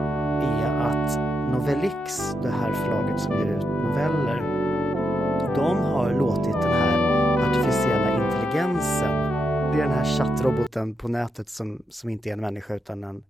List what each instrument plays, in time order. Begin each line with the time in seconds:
Already playing: tuba D2, trombone A3, french horn D4, flugelhorn D4, trumpet F#4
1.61 trumpet F#4
2.17 tuba G1, trombone D3, french horn B3, flugelhorn E4, trumpet G4
2.47 trumpet B4
2.74 trombone E3, flugelhorn D4
3.02 flugelhorn C4
3.29 french horn G3, flugelhorn B3, trumpet D5
3.58 trumpet B4
3.85 trombone D3, french horn B3, flugelhorn D4
4.12 flugelhorn E4
4.39 tuba F#1, trombone F#3, french horn D4, flugelhorn F#4, trumpet A4
4.94 trombone A3, french horn C4, flugelhorn E4, trumpet A4
5.20 flugelhorn D4
5.47 tuba G1, french horn B3, trombone B3, flugelhorn D4, trumpet G4
5.73 french horn A3
6.00 french horn G3, trombone B3, flugelhorn E4
6.28 trombone A3
6.54 tuba E2, trombone G3, french horn B3, flugelhorn D4, trumpet D5
6.82 trombone F#3
7.09 tuba D2, trombone G3, flugelhorn G4
7.37 flugelhorn F#4, trumpet B4
7.63 tuba C2, trombone A3, french horn C4, flugelhorn E4, trumpet A4
7.90 flugelhorn E4
8.18 trombone B3, trumpet G4
8.46 trombone C4
8.74 tuba D2, french horn A3, trombone A3, flugelhorn D4, trumpet G4
9.31 flugelhorn D4, trumpet F#4
9.60 flugelhorn C4
9.89 flugelhorn D4
10.18 flugelhorn E4
10.45 flugelhorn F#4, trumpet A4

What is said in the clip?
är att Novellix, det här förlaget som ger ut noveller, de har låtit den här artificiella intelligensen det är den här chattroboten på nätet som, som inte är en människa utan en,